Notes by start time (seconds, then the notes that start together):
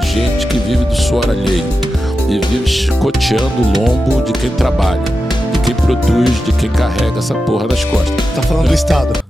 0.02 G1 B3 D4 G4 E5, kick, crash, impact
0.26 G1 B3 D4 G4 D5, closed hi-hat
0.50 G1 B3 D4 G4, snare, closed hi-hat
0.74 G1 D5, kick, closed hi-hat
0.86 G1
0.98 G1 B3 D4 G4 D5, kick, closed hi-hat
1.22 G1 B3 D4 G4 B4, closed hi-hat, mid tom
1.46 G1, snare, closed hi-hat
1.58 B3 D4 G4
1.70 G1 G4, closed hi-hat
1.83 mid tom
1.94 C2 C4 E4 G4 A4, kick, closed hi-hat
2.18 C2 C4 E4 G4 A4, closed hi-hat
2.42 C2 C4 E4 G4, snare, closed hi-hat
2.66 C2, kick, closed hi-hat
2.78 C2
2.90 C2 C4 E4 G4, closed hi-hat
3.14 C2 C4 E4 G4 G5, closed hi-hat, mid tom
3.38 C2, snare, closed hi-hat
3.50 C4 E4 A4
3.62 C2 F5, closed hi-hat
3.75 mid tom
3.86 A1 C3 E3 A3 C4 E4 A4 E5, kick, closed hi-hat
4.10 A1 C4 E4 A4 D5, closed hi-hat
4.34 A1 C4 E4 A4, snare, closed hi-hat
4.58 A1 D5, kick, closed hi-hat
4.70 A1
4.82 A1 C4 E4 A4 E5, kick, closed hi-hat
5.06 A1 C4 E4 A4, closed hi-hat, mid tom
5.30 A1, snare, closed hi-hat
5.42 C4 E4 A4
5.54 A1 F5, closed hi-hat, mid tom
5.67 mid tom
5.78 D2 F3 D4 F4 C5, kick, closed hi-hat
6.02 D2 D4 F4 B4, closed hi-hat
6.26 D2 D4 F4 C5, snare, closed hi-hat
6.50 D2, kick, closed hi-hat
6.62 D2
6.74 D2 D4 F4 C5, kick, closed hi-hat
6.98 D2 D4 F4 C5, closed hi-hat, mid tom
7.34 D4 F4 C5
7.70 G1 D4 G4 B4 D5, kick, crash
7.94 G1, kick, closed hi-hat
8.06 D4 G4 B4
8.18 G1 E5, snare, closed hi-hat
8.42 G1, closed hi-hat, mid tom
8.55 G1
8.66 G1 D5, kick, closed hi-hat
8.90 G1 D4 G4 D5, kick, closed hi-hat, cowbell
9.14 G1 D5, snare, closed hi-hat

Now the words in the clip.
gente que vive do suor alheio e vive chicoteando o lombo de quem trabalha, de quem produz, de quem carrega essa porra nas costas Tá falando do Estado.